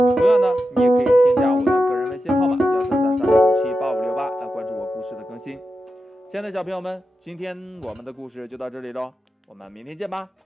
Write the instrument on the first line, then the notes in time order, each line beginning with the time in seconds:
felt piano
0.17 B4
0.76 B3
1.06 B4
1.37 C#4
1.67 F#4
2.29 C#4
2.60 F#4
2.91 C#4
3.23 F#4
3.28 A4 C#5
3.35 F#5